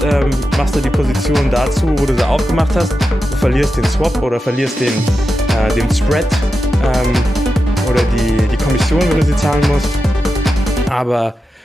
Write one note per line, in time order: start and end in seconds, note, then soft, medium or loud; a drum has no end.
0.00 0.08 G1 medium
0.00 5.07 D4 medium
0.00 closed hi-hat medium
0.00 percussion blips soft
0.11 0.19 G3 loud
0.11 kick loud
0.11 closed hi-hat medium
0.22 0.29 G1 medium
0.22 0.27 G4 medium
0.22 percussion blips medium
0.32 0.39 G1 loud
0.32 0.35 G3 loud
0.32 open hi-hat loud
0.42 0.50 G1 medium
0.42 closed hi-hat medium
0.53 kick loud
0.53 clap loud
0.53 closed hi-hat medium
0.53 percussion blips soft
0.63 0.70 G1 medium
0.63 0.71 G3 medium
0.73 0.81 G1 loud
0.73 0.76 G#3 loud
0.73 open hi-hat loud
0.73 percussion blips soft
0.84 0.91 G1 medium
0.84 0.89 B3 medium
0.84 closed hi-hat medium
0.94 kick loud
0.94 closed hi-hat medium
0.94 percussion blips medium
1.04 1.12 G1 medium
1.04 1.12 G#3 loud
1.15 1.22 G2 loud
1.15 1.20 F#3 medium
1.15 clap medium
1.15 open hi-hat loud
1.25 1.32 G#1 medium
1.25 closed hi-hat medium
1.25 percussion blips soft
1.35 kick loud
1.35 clap loud
1.35 open hi-hat medium
1.46 1.53 G1 medium
1.46 1.54 G3 medium
1.46 percussion blips soft
1.56 1.63 G1 loud
1.56 1.59 G#3 loud
1.56 open hi-hat loud
1.66 1.74 G1 medium
1.66 closed hi-hat medium
1.66 percussion blips medium
1.77 1.85 G3 loud
1.77 kick loud
1.77 closed hi-hat medium
1.87 1.94 G1 medium
1.87 1.92 G4 medium
1.97 2.05 G1 loud
1.97 2.01 G3 loud
1.97 open hi-hat loud
1.97 percussion blips soft
2.08 2.15 G1 medium
2.08 closed hi-hat medium
2.18 kick loud
2.18 clap loud
2.18 closed hi-hat medium
2.18 percussion blips soft
2.28 2.36 G1 medium
2.28 2.36 G3 medium
2.39 2.46 G1 medium
2.39 2.42 G#3 loud
2.39 open hi-hat loud
2.39 percussion blips medium
2.49 2.56 G1 medium
2.49 2.54 B3 medium
2.49 closed hi-hat medium
2.60 kick loud
2.60 closed hi-hat medium
2.70 2.77 G1 medium
2.70 2.78 G#3 loud
2.70 open hi-hat medium
2.70 percussion blips soft
2.80 2.88 G2 loud
2.80 2.85 F#3 medium
2.80 open hi-hat loud
2.91 2.98 G#1 loud
2.91 closed hi-hat medium
2.91 percussion blips soft
3.01 kick loud
3.01 clap loud
3.01 closed hi-hat medium
3.11 3.19 G1 medium
3.11 3.19 G3 medium
3.11 percussion blips medium
3.22 3.29 G1 loud
3.22 3.25 G#3 loud
3.22 open hi-hat loud
3.32 3.39 G1 medium
3.32 closed hi-hat medium
3.42 3.50 G3 loud
3.42 kick loud
3.42 closed hi-hat medium
3.42 percussion blips soft
3.53 3.60 G1 medium
3.53 3.58 G4 medium
3.63 3.70 G1 loud
3.63 3.66 G3 loud
3.63 open hi-hat loud
3.63 percussion blips soft
3.73 3.81 G1 medium
3.73 closed hi-hat medium
3.84 kick loud
3.84 clap loud
3.84 closed hi-hat medium
3.84 percussion blips medium
3.94 4.01 G1 medium
3.94 4.02 G3 medium
4.04 4.12 G1 medium
4.04 4.07 G#3 loud
4.04 open hi-hat loud
4.15 4.22 G1 medium
4.15 4.20 B3 medium
4.15 closed hi-hat medium
4.15 percussion blips soft
4.25 reverse cymbal medium
4.66 snare medium
4.77 snare medium
4.87 snare medium
4.97 mid tom medium
5.08 5.16 G3 loud
5.08 10.91 D4 medium
5.08 5.13 B4 loud
5.08 kick loud
5.08 closed hi-hat medium
5.08 crash loud
5.08 sub drop medium
5.18 5.25 G1 medium
5.18 5.24 D4 medium
5.18 5.23 G4 medium
5.28 5.36 G1 loud
5.28 5.32 G3 loud
5.28 5.34 D4 medium
5.28 open hi-hat loud
5.28 percussion blips soft
5.39 5.46 G1 medium
5.39 5.44 D5 medium
5.39 closed hi-hat medium
5.49 5.55 D4 medium
5.49 kick loud
5.49 clap loud
5.49 closed hi-hat medium
5.59 5.67 G1 medium
5.59 5.67 G3 medium
5.59 5.65 D4 medium
5.70 5.77 G1 loud
5.70 5.73 G#3 loud
5.70 5.75 D5 loud
5.70 open hi-hat loud
5.70 percussion blips medium
5.80 5.88 G1 medium
5.80 5.85 B3 medium
5.80 5.86 D4 medium
5.80 10.91 G4 medium
5.80 closed hi-hat medium
5.90 5.96 D4 medium
5.90 kick loud
5.90 closed hi-hat medium
6.01 6.08 G1 medium
6.01 6.09 G#3 loud
6.01 6.06 C5 medium
6.11 6.19 G2 loud
6.11 6.16 F#3 medium
6.11 6.17 D4 medium
6.11 open hi-hat loud
6.11 percussion blips soft
6.22 6.29 G#1 medium
6.22 6.27 D4 medium
6.22 closed hi-hat medium
6.32 6.37 D4 medium
6.32 kick loud
6.32 clap loud
6.32 closed hi-hat medium
6.38 6.50 G1 medium
6.38 6.50 G3 medium
6.38 10.91 D5 medium
6.38 6.48 D5 loud
6.38 percussion blips soft
6.53 6.60 G1 medium
6.53 6.56 G#3 loud
6.53 6.58 D4 medium
6.53 open hi-hat loud
6.63 6.70 G1 medium
6.63 6.68 D4 medium
6.63 closed hi-hat medium
6.73 6.81 G3 loud
6.73 6.79 B4 medium
6.73 kick loud
6.73 closed hi-hat medium
6.84 6.91 G1 medium
6.84 6.89 D4 medium
6.84 6.89 G4 medium
6.84 percussion blips medium
6.94 7.01 G1 loud
6.94 6.97 G3 loud
6.94 6.99 D4 medium
6.94 open hi-hat loud
7.04 7.12 G1 loud
7.04 7.10 C5 medium
7.04 closed hi-hat medium
7.15 7.20 D4 medium
7.15 kick loud
7.15 clap loud
7.15 closed hi-hat medium
7.25 7.32 G1 medium
7.25 7.33 G3 medium
7.25 7.30 D4 medium
7.25 open hi-hat medium
7.25 percussion blips soft
7.35 7.43 G1 loud
7.35 7.38 G#3 loud
7.35 7.41 D4 medium
7.35 open hi-hat loud
7.46 7.53 G1 medium
7.46 7.51 B3 medium
7.46 7.51 B4 medium
7.46 closed hi-hat medium
7.56 7.61 D4 medium
7.56 kick loud
7.56 closed hi-hat medium
7.56 percussion blips soft
7.66 7.74 G1 medium
7.66 7.74 G#3 loud
7.66 7.72 D4 medium
7.77 7.84 G2 loud
7.77 7.82 F#3 medium
7.77 8.31 G4 loud
7.77 clap medium
7.77 open hi-hat loud
7.87 7.94 G#1 loud
7.87 closed hi-hat medium
7.97 kick loud
7.97 clap loud
7.97 closed hi-hat medium
7.97 percussion blips medium
8.08 8.15 G1 medium
8.08 8.16 G3 medium
8.18 8.25 G1 medium
8.18 8.21 G#3 loud
8.18 open hi-hat loud
8.28 8.36 G1 medium
8.28 closed hi-hat medium
8.39 8.47 G3 loud
8.39 8.44 C5 loud
8.39 kick loud
8.39 closed hi-hat medium
8.39 percussion blips soft
8.49 8.56 G1 medium
8.49 8.55 D4 medium
8.49 8.54 G4 medium
8.59 8.67 G1 loud
8.59 8.63 G3 loud
8.59 8.65 D4 medium
8.59 open hi-hat loud
8.70 8.77 G1 medium
8.70 8.75 D5 medium
8.70 closed hi-hat medium
8.70 percussion blips soft
8.80 8.86 D4 medium
8.80 kick loud
8.80 clap loud
8.80 closed hi-hat medium
8.91 8.98 G1 medium
8.91 8.98 G3 medium
8.91 8.96 D4 medium
9.01 9.08 G1 loud
9.01 9.04 G#3 loud
9.01 9.06 D5 loud
9.01 open hi-hat loud
9.11 9.19 G1 medium
9.11 9.16 B3 medium
9.11 9.17 D4 medium
9.11 closed hi-hat medium
9.11 percussion blips medium
9.22 9.27 D4 medium
9.22 kick loud
9.22 closed hi-hat medium
9.32 9.39 G1 medium
9.32 9.40 G#3 loud
9.32 9.37 D5 medium
9.42 9.50 G2 loud
9.42 9.47 F#3 medium
9.42 9.48 D4 medium
9.42 open hi-hat loud
9.53 9.60 G#1 medium
9.53 9.58 D4 medium
9.53 closed hi-hat medium
9.53 percussion blips soft
9.63 9.68 D4 medium
9.63 kick loud
9.63 clap loud
9.63 closed hi-hat medium
9.73 9.81 G1 medium
9.73 9.81 G3 medium
9.73 9.79 D5 medium
9.84 9.91 G1 medium
9.84 9.87 G#3 loud
9.84 9.89 D4 medium
9.84 open hi-hat loud
9.84 percussion blips soft
9.94 10.01 G1 medium
9.94 9.99 D4 medium
9.94 closed hi-hat medium
10.04 10.12 G3 loud
10.04 10.10 C5 medium
10.04 kick loud
10.04 closed hi-hat medium
10.15 10.22 G1 medium
10.15 10.20 D4 medium
10.15 10.20 G4 medium
10.25 10.32 G1 loud
10.25 10.28 G3 loud
10.25 10.31 D4 medium
10.25 open hi-hat loud
10.25 percussion blips medium
10.35 10.43 G1 medium
10.35 10.41 G4 medium
10.35 closed hi-hat medium
10.46 10.51 D4 medium
10.46 kick loud
10.46 clap loud
10.46 closed hi-hat medium
10.56 10.63 G1 medium
10.56 10.64 G3 medium
10.56 10.62 D4 medium
10.56 open hi-hat medium
10.66 10.74 G1 loud
10.66 10.69 G#3 loud
10.66 10.72 D4 medium
10.66 open hi-hat loud
10.66 percussion blips soft
10.77 10.84 G1 medium
10.77 10.82 B3 medium
10.77 10.82 G4 medium
10.77 closed hi-hat medium
10.87 10.91 D4 medium
10.87 kick loud
10.87 closed hi-hat medium